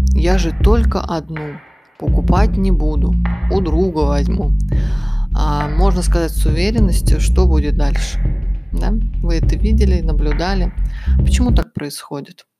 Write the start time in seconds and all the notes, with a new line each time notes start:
Already playing: C2
0.19 G1, open hi-hat, cabasa
0.31 finger snap, open hi-hat, cabasa
0.48 cabasa
0.60 C2, kick
0.78 open hi-hat, cabasa
0.90 open hi-hat, cabasa
1.07 cabasa
1.36 finger snap, open hi-hat, cabasa
1.49 open hi-hat, cabasa
1.66 cabasa
1.95 open hi-hat, cabasa
2.07 A#1, kick, open hi-hat, cabasa
2.25 cabasa
2.37 kick, cabasa
2.54 F1, open hi-hat, cabasa
2.67 open hi-hat, cabasa
2.84 cabasa
2.96 A#1, cabasa
3.13 open hi-hat, cabasa
3.25 finger snap, open hi-hat, cabasa
3.42 A#1, cabasa
3.54 kick, cabasa
3.72 A#1, open hi-hat, cabasa
3.84 open hi-hat, cabasa
4.01 A#1, cabasa
4.14 cabasa
4.31 open hi-hat, cabasa
4.43 G1, open hi-hat, cabasa
4.60 cabasa
4.72 kick, cabasa
4.89 D1, open hi-hat, cabasa
5.02 open hi-hat, cabasa
5.19 cabasa
5.31 G1, cabasa
5.48 open hi-hat, cabasa
5.61 finger snap, open hi-hat, cabasa
5.77 G1, cabasa
5.90 cabasa
6.07 G1, open hi-hat, cabasa
6.20 open hi-hat, cabasa
6.36 G1, cabasa
6.49 kick, cabasa
6.66 open hi-hat, cabasa
6.78 F1, kick, open hi-hat, cabasa
6.95 cabasa
7.07 kick, cabasa
7.24 C2, open hi-hat, cabasa
7.37 open hi-hat, cabasa
7.54 cabasa
7.66 F1, cabasa
7.83 open hi-hat, cabasa
7.96 finger snap, open hi-hat, cabasa
8.13 F1, cabasa
8.25 kick, cabasa
8.42 F1, open hi-hat, cabasa
8.55 open hi-hat, cabasa
8.72 F1, cabasa
8.84 cabasa
9.01 open hi-hat, cabasa
9.13 F1, open hi-hat, cabasa
9.30 cabasa
9.43 kick, cabasa
9.60 C2, open hi-hat, cabasa
9.72 open hi-hat, cabasa
9.89 cabasa
10.02 F1, cabasa
10.19 open hi-hat, cabasa
10.31 finger snap, open hi-hat, cabasa
10.48 F1, cabasa
10.61 cabasa
10.77 F1, open hi-hat, cabasa
10.90 open hi-hat, cabasa
11.06 C2, cabasa
11.19 kick, cabasa
11.36 open hi-hat, cabasa
11.49 A#1, kick, open hi-hat, cabasa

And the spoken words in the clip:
Я же только одну. Покупать не буду. У друга возьму. А можно сказать с уверенностью, что будет дальше. Да? Вы это видели, наблюдали. Почему так происходит?